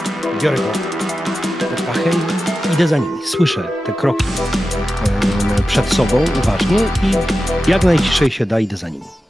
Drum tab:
CC |----------------|----------------|----------------|x---------------|
HH |x-x-x-x-xxx-xxx-|x-x-x-x-xxx-xxx-|----------------|x-x-x-x-xxx-xxx-|
SH |x---x-x-x--xx--x|x---x-x-x--xx--x|----------------|--xx--x---x---xx|
SD |o-----o-o--o--o-|o-o-o-o-o-o-o-o-|----------------|-o--o-------oo--|
BD |----------------|----------------|----------------|o---------o-----|

CC |----------------|----------------|
HH |x-x-x-x-xxx-xxx-|x-x-x-x-xxx-xxx-|
SH |--xx--x---x---xx|--xx--x---x---x-|
SD |--o-o---ooo-oo--|-o--o-------oo--|
BD |o---------o-----|o---------o-----|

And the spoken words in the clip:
Biorę go pod pachę i idę za nimi. Słyszę te kroki przed sobą uważnie i jak najciszej się da, idę za nimi.